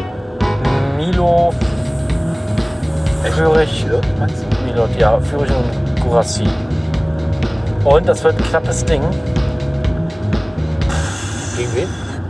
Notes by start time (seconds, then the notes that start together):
Already playing: G#3 F#4 A#4 B4
0.40 G#1 G#3 F#4 B4, kick, snare
0.64 G#1 G#3 F#4 B4, kick, snare, crash
1.12 C#2 C#3 C#4 E4 B4 D#5, kick, closed hi-hat
1.27 closed hi-hat
1.37 closed hi-hat
1.51 B1, closed hi-hat
1.61 C#2, kick, snare
1.75 snare
1.85 C#2, closed hi-hat
1.99 closed hi-hat
2.10 E2 E3 E4 F#4 G#4 D#5, kick, closed hi-hat
2.24 E3
2.34 closed hi-hat
2.47 G#2, closed hi-hat
2.58 kick, snare
2.83 D#2 D#3 D#4 F#4 A#4 C#5, closed hi-hat
2.96 closed hi-hat
3.06 kick, closed hi-hat
3.21 closed hi-hat
3.31 closed hi-hat
3.45 C#2, closed hi-hat
3.55 A#1, kick, snare
3.69 closed hi-hat
3.78 G#1 G#3 D#4 B4, closed hi-hat
3.92 closed hi-hat
4.03 muted fingered electric bass stroke, kick, closed hi-hat
4.16 G#2, closed hi-hat
4.28 closed hi-hat
4.41 G#1, closed hi-hat
4.52 kick, snare
4.76 B1, open hi-hat
4.91 closed hi-hat
4.99 C#2 C#3 C#4 E4 D#5, kick, closed hi-hat
5.24 closed hi-hat
5.38 B1, closed hi-hat
5.49 C#2, kick, snare
5.63 snare
5.72 C#2, closed hi-hat
5.86 closed hi-hat
5.97 E2 E3 E4 F#4 G#4, kick, closed hi-hat
6.11 E3
6.22 closed hi-hat
6.35 G#2, closed hi-hat
6.45 kick, snare
6.59 closed hi-hat
6.69 D#2 D#3 D#4 A#4 C#5, open hi-hat
6.84 closed hi-hat
6.93 kick, closed hi-hat
7.18 closed hi-hat
7.32 C#2, closed hi-hat
7.43 A#1, kick, snare
7.57 closed hi-hat
7.66 G#1 G#3 D#4 F#4 B4, closed hi-hat
7.80 closed hi-hat
7.91 muted fingered electric bass stroke, kick, closed hi-hat
8.04 G#2, closed hi-hat
8.16 closed hi-hat
8.29 G#1, closed hi-hat
8.39 kick, snare
8.53 closed hi-hat
8.64 B1, open hi-hat
8.78 closed hi-hat
8.88 C#2 C#3 C#4 E4 D#5, kick, closed hi-hat
9.02 closed hi-hat
9.12 closed hi-hat
9.26 B1, closed hi-hat
9.36 C#2, kick, snare
9.51 closed hi-hat
9.60 C#2, closed hi-hat
9.74 closed hi-hat
9.84 E2 E3 F#4 G#4, kick, closed hi-hat
9.98 E3
10.10 closed hi-hat
10.22 G#2, closed hi-hat
10.33 kick, snare
10.57 D#2 D#3 D#4 A#4 C#5, open hi-hat
10.71 closed hi-hat
10.81 kick, closed hi-hat
10.95 closed hi-hat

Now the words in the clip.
Milo, Echt? Fürich, Pilot, meinst du? Milot, ja, Fürich und Gurassi. Und das wird ein knappes Ding. Gegen wen?